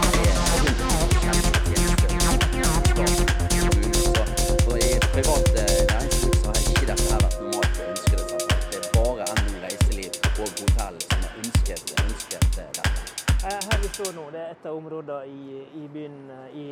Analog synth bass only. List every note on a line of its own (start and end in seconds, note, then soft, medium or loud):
0.03 0.10 F1 loud
0.13 0.21 F1 medium
0.35 0.42 F1 medium
0.46 0.53 F1 loud
0.57 0.64 F1 medium
0.79 0.86 F1 medium
0.90 0.97 F1 loud
1.00 1.08 F1 medium
1.22 1.29 F1 medium
1.33 1.40 F1 loud
1.44 1.51 F1 medium
1.66 1.73 F2 medium
1.77 1.84 F1 loud
1.87 1.94 F1 medium
2.09 2.16 F1 medium
2.20 2.27 F1 loud
2.31 2.38 F1 medium
2.53 2.60 F1 medium
2.63 2.71 F1 loud
2.74 2.81 F1 medium
2.96 3.03 F1 medium
3.07 3.14 F1 loud
3.18 3.25 F1 medium
3.40 3.47 F2 medium
3.50 3.58 F1 loud
3.61 3.68 F1 medium
3.83 3.90 F1 medium
3.94 4.01 F1 loud
4.05 4.12 F1 medium
4.26 4.34 F1 medium
4.37 4.44 F1 loud
4.48 4.55 F1 medium
4.70 4.77 F1 medium
4.81 4.88 F1 loud
4.92 4.99 F1 medium
5.13 5.21 F2 medium
5.24 5.31 F1 loud
5.35 5.42 F1 medium
5.57 5.64 F1 medium
5.68 5.75 F1 loud
5.79 5.86 F1 medium
6.00 6.08 F1 medium
6.11 6.18 F1 loud
6.22 6.29 F1 medium
6.44 6.51 F1 medium
6.55 6.62 F1 loud
6.66 6.73 F1 medium
6.87 6.95 F1 medium
6.98 7.05 F1 loud
7.09 7.16 F1 medium